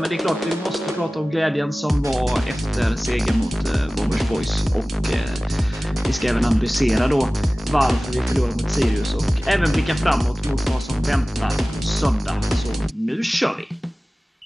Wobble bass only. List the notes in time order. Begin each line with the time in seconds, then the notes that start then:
0.05 G#1
0.28 G#1
0.74 F#1
1.90 G#1
2.36 G#1
2.82 G#1
3.51 G#1
3.74 G#1
4.20 G#1
4.43 G#1
4.90 G#1
5.27 G#1
5.50 G#1
5.59 G#1
6.05 G#1
6.51 G#1
7.20 G#1
7.43 G#1
7.90 G#1
8.13 B1
8.36 G#1
8.82 A1
8.96 G#1
9.19 G#1
9.28 G#1
9.74 G#1
10.20 G#1
10.90 G#1
11.13 G#1
11.59 G#1
11.82 G#1
12.28 G#1
12.65 G#1
12.88 G#1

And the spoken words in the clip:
Men det är klart, vi måste prata om glädjen som var efter segern mot eh, Varbergs Boys. Och vi ska även analysera då varför vi förlorade mot Sirius och även blicka framåt mot vad som väntar på söndag. Så nu kör vi!